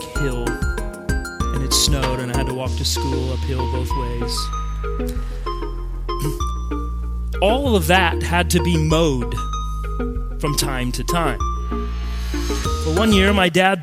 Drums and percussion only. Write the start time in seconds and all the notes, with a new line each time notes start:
0.00 shaker
0.15 high bongo, shaker
0.31 shaker
0.47 cross-stick, closed hi-hat, high bongo, shaker
0.62 kick, shaker
0.78 cross-stick, shaker
0.94 high bongo, shaker
1.09 kick, closed hi-hat, shaker
1.25 shaker
1.40 kick, high bongo, shaker
1.56 cross-stick, high bongo, shaker
1.71 closed hi-hat, high bongo, shaker
1.87 kick, shaker
2.03 cross-stick, clap, shaker
2.19 shaker
2.34 closed hi-hat, low bongo, shaker
2.50 cross-stick, shaker
12.65 kick, crash, high bongo, shaker
12.81 shaker
12.97 cross-stick, closed hi-hat, high bongo, shaker
13.12 kick, shaker
13.28 cross-stick, shaker
13.44 high bongo, shaker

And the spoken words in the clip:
hill. And it snowed, and I had to walk to school uphill both ways. all of that had to be mowed from time to time. Well, one year my dad